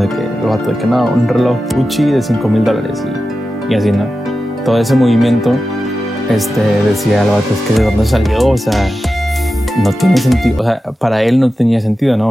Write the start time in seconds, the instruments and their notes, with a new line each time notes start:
Already playing: steel-string acoustic guitar D3 F3 A3 D4, ambient pad D4 F4 A4 F5
0.10 steel-string acoustic guitar D3 D4, marimba A3 D4 F4
0.43 steel-string acoustic guitar F3
0.59 marimba A3 D4 F4
0.74 steel-string acoustic guitar A3
1.06 marimba A3 D4 F4, steel-string acoustic guitar D4
1.38 steel-string acoustic guitar F3
1.70 marimba A3 D4 F4, steel-string acoustic guitar A3
2.02 steel-string acoustic guitar D4
2.34 marimba A3 D4 F4, steel-string acoustic guitar A3
2.66 steel-string acoustic guitar G2 D4, marimba B3 D4 G4, ambient pad G4 B4 G5, riser
2.98 steel-string acoustic guitar G3
3.15 marimba B3 D4 G4
3.30 steel-string acoustic guitar B3
3.61 marimba B3 D4 G4, steel-string acoustic guitar D4
3.94 steel-string acoustic guitar D3
4.25 marimba B3 D4 G4, steel-string acoustic guitar B3
4.57 steel-string acoustic guitar D4
4.89 marimba B3 D4 G4, steel-string acoustic guitar B3
5.21 steel-string acoustic guitar G2 D4, marimba B3 D4 G4
5.53 steel-string acoustic guitar G3
5.70 marimba B3 D4 G4
5.85 steel-string acoustic guitar B3
6.17 marimba B3 D4 G4, steel-string acoustic guitar D4
6.49 steel-string acoustic guitar D3
6.81 marimba B3 D4 G4, steel-string acoustic guitar B3
7.13 steel-string acoustic guitar D4
7.44 marimba B3 D4 G4, steel-string acoustic guitar B3
7.76 sub bass D2, marimba A3 D4 F4, ambient pad D4 F4 A4 F5, flute F5, kick, closed hi-hat
8.09 closed hi-hat
8.25 marimba A3 D4 F4, flute A5, kick
8.40 closed hi-hat
8.57 closed hi-hat
8.72 sub bass C2, marimba A3 D4 F4, flute F5, snare, closed hi-hat
9.04 sub bass D2, flute F5, kick, closed hi-hat
9.36 marimba A3 D4 F4, closed hi-hat
9.53 sub bass C2
9.68 flute A5, cross-stick, closed hi-hat
9.85 closed hi-hat
10.00 marimba A3 D4 F4, flute F5, closed hi-hat
10.17 snare
10.32 sub bass D2, marimba A3 D4 F4, flute F5, kick, closed hi-hat